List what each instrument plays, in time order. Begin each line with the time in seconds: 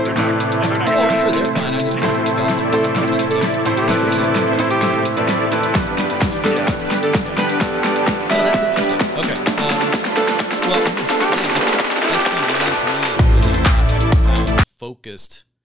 Already playing: grand piano A2 A3 C4 E4 C5, analog synth pad C3 A3 E4, supersaw synth E4 A4 C5, riser
0.05 closed hi-hat
0.16 grand piano A2 A3 C4 E4 B4, supersaw synth E4 A4 D5, snare, closed hi-hat
0.29 closed hi-hat
0.40 open hi-hat
0.52 closed hi-hat
0.63 snare, closed hi-hat
0.75 supersaw synth E4 A4 C5, closed hi-hat
0.85 grand piano A2 A3 C4 E4 C5, alto saxophone E5, open hi-hat
0.98 closed hi-hat
1.10 supersaw synth E4 A4 C5, snare, closed hi-hat
1.22 closed hi-hat
1.33 supersaw synth E4 A4 C5, open hi-hat
1.45 closed hi-hat
1.56 snare, closed hi-hat
1.68 closed hi-hat
1.80 open hi-hat
1.91 closed hi-hat
2.02 grand piano A2 A3 C4 E4 C5, supersaw synth E4 A4 C5, snare, closed hi-hat
2.15 closed hi-hat
2.26 open hi-hat
2.38 closed hi-hat
2.49 snare, closed hi-hat
2.61 supersaw synth E4 A4 D5, closed hi-hat
2.71 grand piano A2 A3 C4 E4 C5, alto saxophone A4, open hi-hat
2.84 closed hi-hat
2.96 snare, closed hi-hat
3.07 supersaw synth E4 A4 C5, closed hi-hat
3.19 open hi-hat
3.31 supersaw synth E4 A4 D5, alto saxophone A4, closed hi-hat
3.42 snare, closed hi-hat
3.54 closed hi-hat
3.65 grand piano A2 A3 C4 E4 C5, supersaw synth E4 A4 C5, open hi-hat
3.77 alto saxophone G4, closed hi-hat
3.88 grand piano A2 A3 C4 E4 B4, supersaw synth E4 A4 D5, snare, closed hi-hat
4.01 closed hi-hat
4.12 open hi-hat
4.24 closed hi-hat
4.35 snare, closed hi-hat
4.47 supersaw synth E4 A4 C5, closed hi-hat
4.58 grand piano A2 A3 C4 E4 C5, alto saxophone E4, open hi-hat
4.70 alto saxophone G4, closed hi-hat
4.82 supersaw synth E4 A4 C5, snare, closed hi-hat
4.94 closed hi-hat
5.05 open hi-hat
5.16 grand piano A2 A3 C4 E4 D5, supersaw synth E4 A4 B4, closed hi-hat
5.28 snare, closed hi-hat
5.40 supersaw synth E4 A4 D5, closed hi-hat
5.51 grand piano A3 C4 E4 B4, supersaw synth E4 A4 D5, open hi-hat
5.63 closed hi-hat
5.74 grand piano G2 G3 B3 D4 B4, analog synth pad D3 B3 G4, supersaw synth D4 G4 B4, kick, snare, closed hi-hat, shaker
5.87 closed hi-hat, shaker
5.98 snare, open hi-hat, shaker
6.10 closed hi-hat, shaker
6.21 kick, snare, closed hi-hat, shaker
6.33 supersaw synth D4 G4 D5, closed hi-hat, shaker
6.44 grand piano G2 G3 B3 D4 B4, alto saxophone A4, snare, open hi-hat, shaker
6.56 closed hi-hat, shaker
6.68 kick, snare, closed hi-hat, shaker
6.80 supersaw synth D4 G4 B4, closed hi-hat, shaker
6.91 snare, open hi-hat, shaker
7.03 supersaw synth D4 G4 D5, alto saxophone A4, closed hi-hat, shaker
7.14 kick, snare, closed hi-hat, shaker
7.26 closed hi-hat, shaker
7.37 grand piano G2 G3 B3 D4 B4, supersaw synth D4 G4 B4, alto saxophone B4, snare, open hi-hat, shaker
7.49 closed hi-hat, shaker
7.60 grand piano G2 G3 B3 D4 A4, supersaw synth D4 D5, kick, snare, closed hi-hat, shaker
7.73 closed hi-hat, shaker
7.84 snare, open hi-hat, shaker
7.96 closed hi-hat, shaker
8.07 kick, snare, closed hi-hat, shaker
8.19 supersaw synth D4 G4 B4, closed hi-hat, shaker
8.30 grand piano G2 G3 B3 D4 B4, alto saxophone E5, snare, open hi-hat, shaker
8.42 closed hi-hat, shaker
8.54 kick, snare, closed hi-hat, shaker
8.66 closed hi-hat, shaker
8.77 supersaw synth D4 G4 B4, snare, open hi-hat, shaker
8.89 closed hi-hat, shaker
9.00 kick, snare, closed hi-hat, shaker
9.12 closed hi-hat, shaker
9.24 snare, open hi-hat, shaker
9.35 closed hi-hat, shaker
9.46 analog synth pad D3 A3 F4, grand piano F3 A3 D4 A4, supersaw synth D4 F4 A4, kick, snare, closed hi-hat, shaker
9.59 snare, closed hi-hat, shaker
9.70 snare, open hi-hat, shaker
9.82 snare, closed hi-hat, shaker
9.94 kick, snare, closed hi-hat, shaker
10.05 supersaw synth D4 F4 B4, snare, closed hi-hat, shaker
10.16 grand piano F3 A3 D4 A4, alto saxophone A4, snare, open hi-hat, shaker
10.28 snare, closed hi-hat, shaker
10.40 kick, snare, closed hi-hat, shaker
10.52 supersaw synth D4 F4 A4, snare, closed hi-hat, shaker
10.63 snare, open hi-hat, shaker
10.75 supersaw synth D4 F4 B4, alto saxophone A4, snare, closed hi-hat, shaker
10.87 kick, snare, closed hi-hat, shaker
10.98 snare, closed hi-hat, shaker
11.09 grand piano F3 A3 D4 A4, supersaw synth D4 F4 A4, snare, open hi-hat, shaker
11.21 alto saxophone G4, snare, closed hi-hat, shaker
11.32 grand piano F3 A3 D4 G4, supersaw synth D4 F4 B4, kick, snare, closed hi-hat, shaker
11.39 snare
11.45 snare, closed hi-hat, shaker
11.51 snare
11.56 snare, open hi-hat, shaker
11.62 snare
11.68 snare, closed hi-hat, shaker
11.74 snare
11.80 kick, snare, closed hi-hat, shaker
11.85 snare
11.91 supersaw synth D4 F4 A4, snare, closed hi-hat, shaker
11.97 snare
12.02 grand piano F3 A3 D4 A4, alto saxophone E4, snare, open hi-hat, shaker
12.09 snare
12.14 alto saxophone G4, snare, closed hi-hat, shaker
12.20 snare
12.26 supersaw synth D4, kick, snare, closed hi-hat, shaker
12.32 snare
12.38 snare, closed hi-hat, shaker
12.44 snare
12.49 snare, open hi-hat, shaker
12.55 snare
12.60 grand piano F3 A3 D4 B4, supersaw synth D4 F4 G4, snare, closed hi-hat, shaker
12.67 snare
12.73 snare
12.88 snare
13.04 snare
13.19 detuned saw bass A1, analog synth pad C3 A3 E4, supersaw synth E4 A4 C5, kick, closed hi-hat, crash, sub drop, shaker
13.31 closed hi-hat, shaker
13.43 open hi-hat, shaker
13.54 closed hi-hat, shaker
13.66 kick, clap, closed hi-hat, shaker
13.77 detuned saw bass A1, supersaw synth E4 A4 D5, closed hi-hat, shaker
13.89 open hi-hat, shaker
14.01 closed hi-hat, shaker
14.12 kick, closed hi-hat, shaker
14.24 detuned saw bass A1, supersaw synth E4 A4 C5, closed hi-hat, shaker
14.36 open hi-hat, shaker
14.47 detuned saw bass A1, supersaw synth E4 A4 D5, closed hi-hat, shaker
14.59 kick, clap, closed hi-hat, shaker